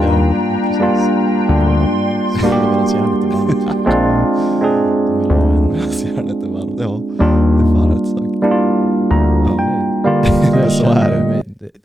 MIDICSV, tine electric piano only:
0, 0, Header, 1, 2, 480
1, 0, Start_track
1, 0, Key_signature, -3, "major"
1, 0, Tempo, 952381
1, 27, Time_signature, 4, 2, 24, 8
1, 5753, End_track
2, 0, Start_track
2, 0, Title_t, "Tine electric piano"
2, 0, Program_c, 0, 4
2, 0, Control_c, 0, 64, 127
2, 0, Note_on_c, 0, 55, 91
2, 0, Note_on_c, 0, 58, 82
2, 0, Note_on_c, 0, 62, 80
2, 0, Note_on_c, 0, 65, 98
2, 293, Note_off_c, 0, 55, 0
2, 295, Note_off_c, 0, 58, 0
2, 298, Note_off_c, 0, 62, 0
2, 301, Note_off_c, 0, 65, 0
2, 402, Note_on_c, 0, 55, 80
2, 407, Note_on_c, 0, 58, 73
2, 414, Note_on_c, 0, 62, 77
2, 418, Note_on_c, 0, 65, 90
2, 1108, Note_off_c, 0, 55, 0
2, 1110, Note_off_c, 0, 58, 0
2, 1113, Note_off_c, 0, 62, 0
2, 1115, Note_off_c, 0, 65, 0
2, 1222, Note_on_c, 0, 55, 87
2, 1228, Note_on_c, 0, 58, 80
2, 1232, Note_on_c, 0, 62, 78
2, 1239, Note_on_c, 0, 66, 77
2, 1270, Note_on_c, 0, 67, 98
2, 1271, Note_off_c, 0, 66, 0
2, 1848, Note_off_c, 0, 55, 0
2, 1851, Note_off_c, 0, 58, 0
2, 1853, Note_off_c, 0, 62, 0
2, 1872, Note_off_c, 0, 67, 0
2, 1945, Note_on_c, 0, 56, 116
2, 1950, Note_on_c, 0, 60, 106
2, 1953, Control_c, 0, 64, 0
2, 1955, Note_on_c, 0, 62, 102
2, 1960, Note_on_c, 0, 65, 127
2, 2032, Control_c, 0, 64, 127
2, 2258, Note_off_c, 0, 56, 0
2, 2261, Note_off_c, 0, 60, 0
2, 2264, Note_off_c, 0, 62, 0
2, 2266, Note_off_c, 0, 65, 0
2, 2323, Note_on_c, 0, 56, 82
2, 2327, Note_on_c, 0, 60, 76
2, 2333, Note_on_c, 0, 62, 73
2, 2339, Note_on_c, 0, 68, 90
2, 3117, Note_off_c, 0, 56, 0
2, 3120, Note_off_c, 0, 60, 0
2, 3123, Note_off_c, 0, 62, 0
2, 3125, Note_off_c, 0, 68, 0
2, 3624, Note_on_c, 0, 55, 89
2, 3629, Note_on_c, 0, 58, 80
2, 3634, Control_c, 0, 64, 0
2, 3634, Note_on_c, 0, 62, 82
2, 3639, Note_on_c, 0, 65, 94
2, 3727, Control_c, 0, 64, 127
2, 4134, Note_off_c, 0, 55, 0
2, 4136, Note_off_c, 0, 58, 0
2, 4139, Note_off_c, 0, 62, 0
2, 4141, Note_off_c, 0, 65, 0
2, 4242, Note_on_c, 0, 55, 85
2, 4247, Note_on_c, 0, 58, 79
2, 4252, Note_on_c, 0, 62, 75
2, 4257, Note_on_c, 0, 64, 75
2, 4279, Note_off_c, 0, 64, 0
2, 4290, Note_on_c, 0, 65, 93
2, 4591, Note_on_c, 0, 82, 70
2, 4813, Note_off_c, 0, 82, 0
2, 4832, Note_on_c, 0, 79, 75
2, 4948, Note_off_c, 0, 55, 0
2, 4950, Note_off_c, 0, 58, 0
2, 4952, Note_off_c, 0, 62, 0
2, 4971, Note_off_c, 0, 65, 0
2, 5053, Note_off_c, 0, 79, 0
2, 5062, Note_on_c, 0, 55, 94
2, 5066, Note_on_c, 0, 58, 81
2, 5069, Note_on_c, 0, 77, 77
2, 5072, Note_on_c, 0, 50, 84
2, 5077, Note_on_c, 0, 65, 92
2, 5292, Note_off_c, 0, 77, 0
2, 5309, Note_on_c, 0, 75, 70
2, 5531, Note_off_c, 0, 75, 0
2, 5552, Note_on_c, 0, 75, 69
2, 5688, Note_off_c, 0, 55, 0
2, 5690, Note_off_c, 0, 58, 0
2, 5693, Note_off_c, 0, 50, 0
2, 5695, Note_off_c, 0, 65, 0
2, 5753, Note_off_c, 0, 75, 0
2, 5753, End_track
0, 0, End_of_file